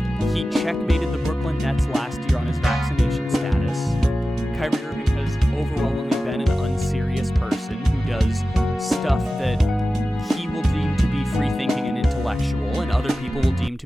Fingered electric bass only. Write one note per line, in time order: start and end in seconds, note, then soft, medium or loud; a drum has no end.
0.00 0.15 B1 medium
0.20 0.36 G#1 medium
0.90 1.19 C#2 medium
1.25 1.84 C#2 loud
2.13 muted fingered electric bass stroke soft
2.29 2.59 D#2 medium
2.63 2.93 C#2 medium
2.99 3.15 B1 medium
3.33 muted fingered electric bass stroke soft
3.52 3.66 F2 medium
3.87 4.00 A1 loud
4.03 4.62 A#1 loud
4.92 muted fingered electric bass stroke soft
5.07 5.37 G#1 medium
5.42 5.72 C#2 medium
5.76 5.93 A#1 medium
6.47 6.76 F#1 loud
6.81 7.41 F#1 loud
7.71 muted fingered electric bass stroke soft
7.86 8.16 G#1 medium
8.21 8.50 F#1 medium
8.56 8.72 F1 medium
8.91 muted fingered electric bass stroke soft
9.10 9.23 A#1 medium
9.44 9.58 G1 medium
9.60 10.20 G#1 loud
10.49 muted fingered electric bass stroke soft
10.65 10.94 F#1 medium
10.99 11.29 B1 medium
11.34 11.50 G#1 medium
12.04 12.34 C#2 medium
12.39 12.98 C#2 loud
13.28 muted fingered electric bass stroke soft
13.43 13.68 F2 loud